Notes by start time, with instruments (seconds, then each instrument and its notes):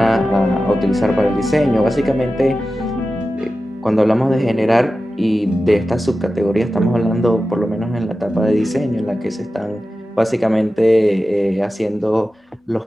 Already playing: sub bass E1, grand piano E2 G3 C4 G4, cello G3, violin E4
0.13 grand piano G4, violin G4
0.30 grand piano C4, violin C5
0.48 grand piano B3, violin G4
0.67 grand piano C4, violin E4
0.86 grand piano E2, violin B3
1.06 grand piano B3, violin E4
1.24 grand piano G3, violin G4
1.43 grand piano B3, violin B4
1.62 grand piano G4, violin G4
1.83 grand piano B3, violin E4
2.01 grand piano G3, violin B3
2.20 grand piano B3, violin E4
2.38 grand piano G4, violin G4
2.58 grand piano B3, violin B4
2.77 grand piano A3, violin G4
2.96 grand piano B3, violin E4
3.15 grand piano E2, cello G3
4.27 grand piano G3 B3 G4
5.45 grand piano F2, cello A3
6.76 grand piano F3 A3 A4
8.26 grand piano E2, cello G3
8.34 grand piano E3
8.41 grand piano G3
8.48 grand piano B3
8.55 grand piano G4
8.62 grand piano B4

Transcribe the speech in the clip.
a, a, utilizar para el diseño. Básicamente, eh, cuando hablamos de generar y de estas subcategorías, estamos hablando por lo menos en la etapa de diseño, en la que se están básicamente eh, haciendo los